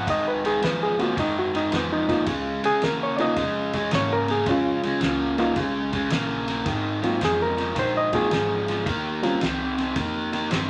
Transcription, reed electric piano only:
0.10 D#5
0.28 B4
0.46 G#4
0.64 B4
0.83 G#4
0.99 A#3 C4 F4 F#4
1.19 D#4
1.39 F#4
1.57 D#4
1.75 B3
1.93 D#4
2.08 A#3 B3 D#4 F4
2.66 G#4
2.84 A#4
3.03 C#5
3.17 A#3 B3 D#4 F4 D5
3.21 D#5
3.95 C#5
4.13 A#4
4.31 G#4
4.49 C#4 F4
5.38 A#3 B3 D#4 F4
7.03 F#3 A#3 C4 F4
7.24 G#4
7.42 A#4
7.79 C5
7.97 D#5
8.13 F#3 A#3 C4 F4 G#4
9.23 G3 C4 C#4 F4

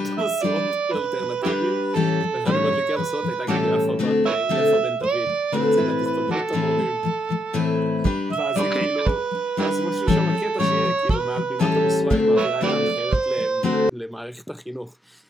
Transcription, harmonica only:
0.18 E5
0.42 D5
0.93 B4
1.43 E4 G4 B4
1.94 A4
2.46 C#5
2.96 B4
3.48 D4 F#4 A4
4.26 B4 C#5 E5
5.03 D5
5.55 B4
6.06 B4
6.31 D4 F#4 A4
8.32 E5
8.57 D5
9.07 B4
9.59 E4 G4 B4
10.08 A4
10.59 C#5
11.10 B4
11.60 A4
12.37 B4 C#5 E5
12.63 G4 B4 D5
13.13 C5
13.64 C5

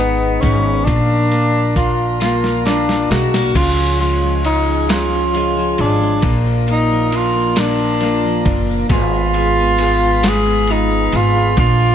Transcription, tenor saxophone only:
Already playing: B3
0.41 C#4
0.85 D4
1.77 F4
2.21 F4
2.65 D4
3.10 F#4
3.56 F4
4.00 F4
4.46 D#4
4.91 F4
5.81 D4
6.71 D#4
7.16 F4
7.60 D4
8.92 F4
10.28 G#4
10.72 D#4
11.16 F4
11.60 F4

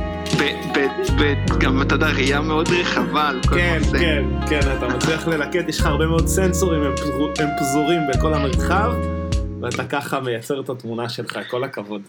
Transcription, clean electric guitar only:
0.70 F#4
0.89 G#4
1.09 A#4
1.28 B4
2.65 A#4
2.85 C5
3.05 A#4
3.24 G#4
4.42 G#4
4.61 C5
4.81 G#4

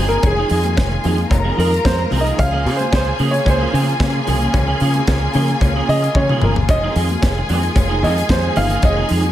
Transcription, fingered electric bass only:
Already playing: G1
0.23 F1
0.51 F2
0.78 F1
1.05 F2
1.31 F1
1.58 F2
1.85 F2
2.12 C2
2.39 C#2
2.66 C#3
2.93 C#2
3.20 C#3
3.46 C#2
3.74 C#3
4.00 C#3
4.28 C2
4.54 C#2
4.81 C#3
5.08 C#2
5.35 C#3
5.61 C#2
5.88 C#3
6.15 C#3
6.42 G1
6.69 F1
6.96 F2
7.23 F1
7.49 F2
7.76 F1
8.03 F2
8.30 F2
8.57 G1
8.83 F1
9.11 F2

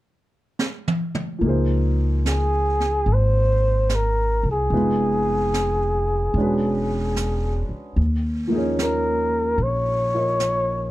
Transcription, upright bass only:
1.41 C#2
3.06 G#1
4.43 C2
4.70 F1
6.34 E1
7.69 muted upright bass stroke
7.96 D#2
9.58 A#1

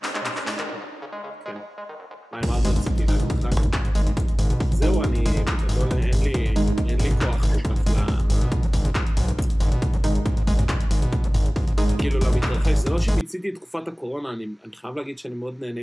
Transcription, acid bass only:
0.15 G#3
0.26 G#2
0.47 G#3
0.59 D#3
0.69 F#2
0.81 G#2
1.02 C#3
1.12 G#3
1.24 C#3
1.46 G#3
1.56 G#2
1.78 G#3
1.89 D#3
1.99 F#2
2.11 G#2
2.33 C#3
2.43 G#2
2.54 G#2
2.65 G#3
2.76 G#2
2.87 G#2
3.08 G#2
3.20 B2
3.41 B3
3.52 G#2
3.73 G#2
3.85 G#2
3.95 G#3
4.07 G#2
4.17 G#2
4.39 G#2
4.50 B2
4.72 B3
4.82 G#2
5.04 G#2
5.15 G#2
5.26 G#3
5.37 G#2
5.47 G#2
5.69 G#2
5.80 B2
6.02 B3
6.13 G#2
6.34 G#2
6.46 G#2
6.56 G#3
6.68 G#2
6.78 G#2
7.00 G#2
7.11 B2
7.33 B3
7.43 G#2
7.65 G#2
7.76 G#2
7.86 G#3
7.98 G#2
8.08 G#2
8.30 G#2
8.41 B2
8.63 B3
8.85 G#2
8.95 G#2
9.17 G#2
9.28 G#2
9.39 G#2
9.60 G#2
9.72 B2
9.94 B3
10.04 G#2
10.26 G#2
10.37 G#2
10.47 G#3
10.59 G#2
10.69 G#2
10.91 G#2
11.02 B2
11.24 B3
11.34 G#2
11.56 G#2
11.68 G#2
11.78 G#3
11.89 G#2
12.00 G#2
12.21 G#2
12.33 B2
12.54 B3
12.65 G#2
12.87 G#2
12.98 G#2
13.08 G#3

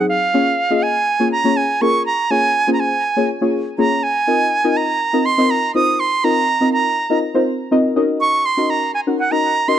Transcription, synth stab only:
Already playing: F#3 C4 D#4 G#4
0.34 A#3 C#4 F4 G#4 C#5
0.70 A#3 C#4 F4 G#4 D#5
1.19 A#3 C#4 F4 G#4 C#5
1.44 A#3 C#4 F4 G#4 C#5
1.81 A#3 C#4 F4 G#4 A#4
2.30 A#3 C#4 F4 G#4 C#5
2.67 A#3 C#4 F4 G#4 C5
3.16 A#3 C#4 F4 G#4 C#5
3.41 A#3 C#4 F4 G#4 C#5
3.78 A#3 C#4 F4 G#4 C#5
4.27 C4 D#4 F4 A#4 D#5
4.64 C4 D#4 F4 A#4 D#5
5.13 C4 D#4 F4 A#4 D#5
5.38 C4 D#4 F4 A#4 D#5
5.75 C4 D#4 F4 A#4 C5
6.24 C4 D#4 F4 A#4 D#5
6.61 C4 D#4 F4 A#4 D#5
7.10 C4 D#4 F4 A#4 D#5
7.34 C4 D#4 F4 A#4 C5
7.71 C4 D#4 F4 A#4 D#5
7.96 C#4 D#4 F#4 A#4 D#5
8.57 C#4 D#4 F#4 A#4 D#5
9.07 C#4 D#4 F#4 A#4 F#5
9.31 C#4 D#4 F#4 A#4 D#5
9.68 C#4 D#4 F#4 A#4 D#5

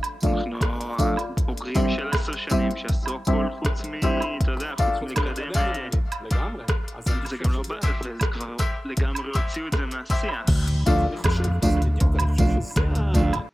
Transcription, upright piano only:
0.23 F4 A4 D5 F5
0.99 F4 A4 D5 F5
1.18 D5 F5
1.75 E4 G4 C5 E5
2.51 E4 G4 C5 E5
3.27 E4 G4 C5 E5
4.03 E4 G4 C5 E5
4.23 C5 E5
4.79 F4 A4 D5 F5
5.55 F4 A4 D5 F5
6.31 F4 A4 D5 F5
7.07 F4 A4 D5 F5
7.27 D5 F5
7.83 E4 G4 C5 E5
8.59 E4 G4 C5 E5
9.34 E4 G4 C5 E5
10.10 E4 G4 C5 E5
10.30 C5 E5
10.86 F4 A4 D5 F5

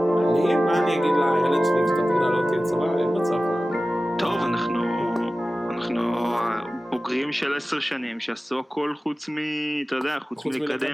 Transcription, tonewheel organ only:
Already playing: F3 A3 D4 F4
0.77 F3 A3 D4
0.81 F4
1.87 F3 A3 D4
1.92 F4
3.70 F3 A#3 D4
3.74 F4
4.79 F3 A#3 D4
4.84 F4
6.63 F3 A#3 D4
6.68 F4
7.73 F3 A#3 D4
7.77 F4

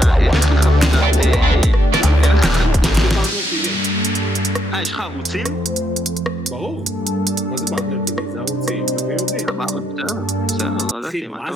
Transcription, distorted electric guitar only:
1.02 D4 A4 D5
1.42 D4 A4 D5
1.93 D4 A4 D5

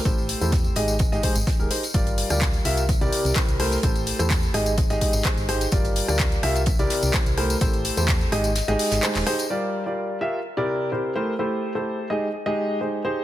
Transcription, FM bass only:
0.05 A1
0.41 E2
0.76 G#1
1.12 G#1
1.36 G#1
1.59 D#1
1.94 G1
2.30 D2
2.65 C2
3.01 C2
3.25 C2
3.48 C2
3.83 A1
4.19 E2
4.54 G#1
4.90 G#1
5.14 G#1
5.37 G#1
5.72 G1
6.08 D2
6.43 C2
6.79 C2
7.03 C2
7.26 C2
7.61 A1
7.97 E2
8.32 G#1
8.68 G#1
8.92 G#1
9.15 D#1

